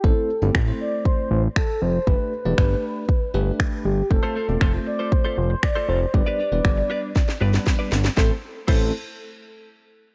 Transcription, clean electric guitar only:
\new Staff \with { instrumentName = "Clean electric guitar" } { \time 4/4 \key a \minor \tempo 4 = 118 r1 | r1 | r16 <a f' a' c''>16 <a f' a' c''>16 r16 <a f' a' c''>8 r16 <a f' a' c''>16 r16 <a f' a' c''>8 r8 <a f' a' c''>16 <a f' a' c''>16 r16 | r16 <d' g' b' d''>16 <d' g' b' d''>16 r8. <d' g' b' d''>8 r8 <d' g' b' d''>8 r16 <d' g' b' d''>8 r16 |
<c' e' a' c''>16 r8. <c' e' a' c''>16 r2 r8. | }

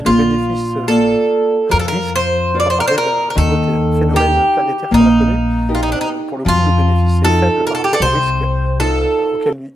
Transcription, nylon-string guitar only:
\new Staff \with { instrumentName = "Nylon-string guitar" } { \time 4/4 \key bes \major \tempo 4 = 76 bes4 <bes f' d''>4 f4 <f' bes' d''>4 | ees4 <ees' g' bes'>4 bes4 <ees' g' bes'>4 | f4 <ees' f' a'>4 c4 <ees' f' a'>4 | }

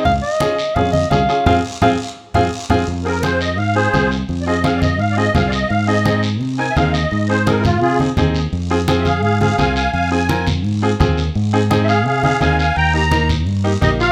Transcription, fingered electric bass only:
\new Staff \with { instrumentName = "Fingered electric bass" } { \clef bass \time 4/4 \key f \minor \tempo 4 = 170 des,8 r4. f,4 c,8 r8 | f,8 r8 f,8 r4 f,8 r8 f,8 | f,2 aes,4 c,4 | f,2 aes,4 c,4 |
aes,2 c4 ees,4 | aes,2 c4 ees,4 | f,2 aes,4 c,4 | f,2 aes,4 ees,4 |
aes,2 c4 ees,4 | ees,2 g,4 bes,,4 | }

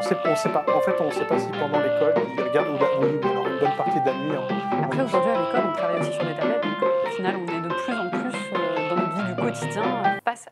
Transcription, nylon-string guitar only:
\new Staff \with { instrumentName = "Nylon-string guitar" } { \time 4/4 \key d \minor \tempo 4 = 141 f''8 e''8 d''8 c''4 a'32 g'32 a'16 g'8. r16 | r4 bes'8 d''8 d''8 c''8 bes'8 g'8 | a'4 r2. | c''4 \tuplet 3/2 { e''4~ e''16 e''16 } d''2 |
c''8 bes'4. r2 | c''4 e''4 d''4 d''4 | }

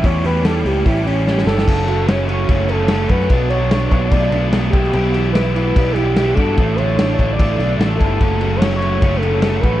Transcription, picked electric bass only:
\new Staff \with { instrumentName = "Picked electric bass" } { \clef bass \time 4/4 \key fis \phrygian \tempo 4 = 147 e,8 e,4 cis,8 a,,4. g,,8 | fis,,2 fis,,4. fis,8 | b,,4. b,,8 b,,8 b,,4 b,,8 | b,,2 b,,4. g,8 |
a,,4. a,,8 a,,8 b,,8 a,,8 g,,8 | fis,,2 fis,,4. a,,8 | }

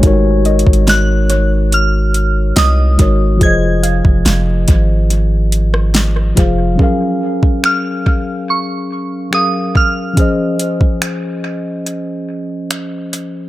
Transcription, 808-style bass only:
\new Staff \with { instrumentName = "808-style bass" } { \clef bass \time 4/4 \key ges \lydian \tempo 4 = 71 aes,,8. aes,,2~ aes,,16 c,8 aes,,8 | f,,8. f,,16 f,,8 aes,,2 f,,8 | r1 | r1 | }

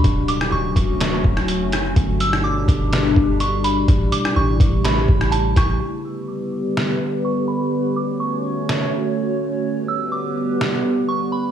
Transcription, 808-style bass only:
\new Staff \with { instrumentName = "808-style bass" } { \clef bass \time 4/4 \key g \lydian \tempo 4 = 125 d,,4 d,,8 d,,4 d,,8. fis,,8. | g,,4. g,,4 g,,4. | a,,8 r8 a,,8 a,,4 a,,4 a,,8 | r1 |
r1 | r1 | }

